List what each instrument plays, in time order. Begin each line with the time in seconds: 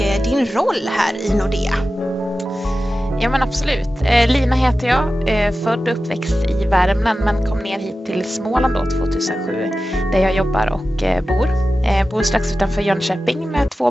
Already playing: sub bass G#1, tine electric piano A3 E4 G#4 B4 C#5, clean electric guitar E4
0.82 tine electric piano A3 E4 G#4 B4 E5
1.27 sub bass F#1, tine electric piano F#3 C#4 G#4 A4 E5
1.97 tine electric piano F#3 C#4 G#4 A4 C#5
2.20 tine electric piano E5 A5
2.46 tine electric piano F#5 B5
2.64 sub bass E1, tine electric piano G#5 C#6
2.91 tine electric piano E5 A5
3.09 sub bass D1, tine electric piano D3 D4 F#4 B4 E5
3.55 sub bass E1
4.00 sub bass B1, tine electric piano B2 F#3 C#4 G#4 A4 D5
4.10 tine electric piano D#5
4.90 sub bass E1, tine electric piano E3 E4 F#4 G#4 D5
5.62 tine electric piano E3 E4 F#4 G#4 B4
6.28 sub bass A1, tine electric piano A3 E4 G#4 B4
6.32 tine electric piano C#5
7.18 sub bass G#1, tine electric piano A3 E4 G#4 B4 E5
8.09 tine electric piano A3 E4 G#4 B4 E5
8.55 sub bass F#1, tine electric piano F#3 C#4 E4 G#4 A4, clean electric guitar E4
9.26 tine electric piano F#3 C#4 E4 G#4 B4, clean electric guitar F#4
9.47 clean electric guitar E4
9.71 clean electric guitar E4
9.92 sub bass E1, tine electric piano F#3 C#4 E4 G#4 A4, clean electric guitar F#4
10.37 sub bass D1, tine electric piano D3 D4 E4 F#4 B4
10.84 sub bass E1
11.28 sub bass B1, tine electric piano B2 F#3 D#4 G#4 A4 C#5, clean electric guitar F#4
12.19 sub bass E1, tine electric piano E3 E4 F#4 G#4 D5, clean electric guitar G#4
12.89 tine electric piano E3 E4 F#4 G#4 B4
13.55 sub bass A1, tine electric piano A3 E4 G#4 B4 C#5